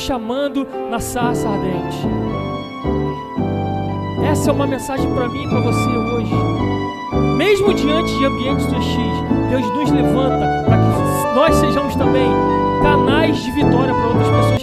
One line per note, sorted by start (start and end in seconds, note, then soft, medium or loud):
1.21 1.99 D2 medium
1.21 1.99 D2 soft
1.21 1.99 D3 medium
1.21 1.99 F#3 soft
1.21 2.00 A3 soft
1.21 2.00 E4 soft
1.21 1.72 B5 medium
1.75 2.03 A5 soft
2.02 2.26 A1 medium
2.02 2.26 A1 soft
2.02 2.26 A2 medium
2.02 2.26 D3 soft
2.02 2.26 F#3 soft
2.02 2.26 A3 soft
2.02 2.26 E4 soft
2.02 2.28 B5 soft
2.30 2.53 G1 medium
2.30 2.53 G1 soft
2.30 2.53 G2 soft
2.30 2.53 D3 soft
2.30 2.53 G3 soft
2.30 2.53 B3 soft
2.30 2.53 G4 soft
2.30 2.84 C#6 medium
2.84 3.07 D2 soft
2.84 3.07 D2 medium
2.84 3.07 D3 medium
2.84 3.07 G3 soft
2.84 3.07 B3 soft
2.84 3.07 G4 soft
2.84 3.38 B5 medium
3.36 4.14 G1 soft
3.36 4.14 G1 medium
3.36 4.14 G2 medium
3.36 4.13 E3 soft
3.36 4.14 G3 soft
3.36 4.15 B3 soft
3.36 4.15 G4 soft
3.36 3.91 G5 medium
3.91 4.45 B5 medium
4.17 4.40 G1 medium
4.17 4.41 G1 medium
4.17 4.40 G2 soft
4.17 4.40 E3 soft
4.17 4.40 G3 soft
4.17 4.40 B3 soft
4.17 4.41 G4 soft
4.44 4.67 A1 medium
4.44 4.67 A2 medium
4.44 4.67 C#3 soft
4.44 4.67 A3 soft
4.44 4.67 B3 soft
4.44 4.67 E4 soft
4.44 4.98 A5 medium
4.97 5.21 E1 soft
4.97 5.21 E1 medium
4.97 5.21 E2 medium
4.97 5.20 C#3 soft
4.97 5.20 A3 soft
4.97 5.21 B3 soft
4.97 5.21 E4 medium
4.97 5.45 C#6 medium
5.26 5.51 G1 soft
5.32 5.38 F#1 soft
5.38 5.45 G1 soft
5.44 5.52 G#1 soft
5.44 5.52 E6 medium
5.50 6.28 A1 medium
5.50 6.28 A2 medium
5.50 6.27 D3 soft
5.50 6.28 F#3 soft
5.50 6.28 A3 soft
5.50 6.05 D6 medium
5.54 6.29 F#4 medium
6.06 6.18 D6 medium
6.31 6.54 A1 medium
6.31 6.55 A2 medium
6.31 6.54 D3 soft
6.31 6.55 F#3 soft
6.31 6.55 A3 soft
6.31 6.55 F#4 medium
6.31 6.57 C#6 medium
6.58 6.81 G1 medium
6.58 6.81 G1 soft
6.58 6.81 G2 medium
6.58 6.81 D3 soft
6.58 6.81 G3 soft
6.58 6.82 B3 soft
6.58 6.82 G4 soft
6.58 7.13 B5 medium
7.12 7.35 D2 medium
7.12 7.35 D3 medium
7.12 7.35 G3 soft
7.12 7.35 B3 medium
7.12 7.35 G4 medium
7.12 7.63 D6 medium
7.65 8.44 A1 medium
7.65 8.44 A2 medium
7.65 8.43 E3 medium
7.65 8.44 A3 medium
7.65 8.44 C#4 soft
7.65 8.45 A4 medium
7.65 8.75 C#6 medium
8.46 9.26 E1 medium
8.46 9.26 E2 medium
8.46 9.25 E3 medium
8.46 9.26 A3 soft
8.46 9.27 C#4 medium
8.50 9.27 A4 medium
8.75 9.27 B5 medium
9.30 9.54 A1 medium
9.30 9.54 A2 medium
9.30 9.53 E3 soft
9.30 9.54 A3 soft
9.30 9.54 C#4 soft
9.30 9.54 A4 medium
9.30 9.86 A5 medium
9.62 9.86 B4 medium
9.84 10.63 D2 medium
9.84 10.63 D3 medium
9.84 10.62 E3 medium
9.84 10.63 A3 medium
9.84 10.63 D4 soft
9.84 10.64 F#4 medium
9.84 10.90 F#5 medium
9.88 9.94 A4 medium
10.02 10.14 D5 medium
10.30 10.35 E5 medium
10.43 10.61 F#5 medium
10.63 10.90 A1 medium
10.63 10.90 A2 medium
10.63 10.90 E3 medium
10.63 10.90 A3 soft
10.63 10.90 D4 soft
10.63 10.90 F#4 medium
10.63 10.69 E5 soft
10.71 10.97 D5 medium
10.93 11.17 G1 medium
10.93 11.17 G2 medium
10.93 11.17 D3 soft
10.93 11.17 G3 soft
10.93 11.17 B3 soft
10.93 11.17 G4 medium
10.93 12.01 A5 medium
10.98 11.24 C#5 medium
11.24 11.78 D5 medium
11.47 11.70 D2 medium
11.47 11.71 D3 medium
11.47 11.70 G3 soft
11.47 11.71 B3 soft
11.47 11.71 G4 medium
11.75 12.01 F1 soft
11.75 11.89 C#5 medium
11.82 11.89 E2 soft
11.88 11.95 F2 soft
11.95 12.02 F#2 medium
11.95 12.77 E3 medium
12.00 12.77 G1 medium
12.00 12.78 G1 medium
12.00 12.77 G2 medium
12.00 12.77 G3 soft
12.00 12.78 B3 medium
12.00 12.79 G4 medium
12.00 13.06 B4 medium
12.00 12.48 G5 medium
12.48 12.55 A#5 soft
12.55 13.09 B5 medium
12.81 13.04 G1 medium
12.81 13.04 G2 medium
12.81 13.04 E3 medium
12.81 13.04 G3 medium
12.81 13.04 B3 medium
12.81 13.04 G4 medium
13.07 13.30 A1 medium
13.07 13.31 A1 medium
13.07 13.31 A2 medium
13.07 13.30 C#3 medium
13.07 13.31 A3 soft
13.07 13.31 B3 medium
13.07 13.31 E4 medium
13.07 14.11 A5 medium
13.60 13.84 E1 medium
13.60 13.84 E2 medium
13.60 13.84 C#3 medium
13.60 13.84 A3 soft
13.60 13.84 B3 medium
13.60 13.84 E4 medium
13.88 14.14 G1 medium
13.88 14.17 B4 medium
13.95 14.02 F#1 soft
14.01 14.08 G1 soft
14.08 14.15 G#1 medium
14.12 14.57 A1 medium
14.12 14.57 A2 medium
14.12 14.57 D3 medium
14.12 14.57 F#3 medium
14.12 14.57 A3 soft
14.12 14.57 F#4 medium
14.12 14.57 C#6 medium
14.19 14.31 A4 medium
14.32 14.57 D5 medium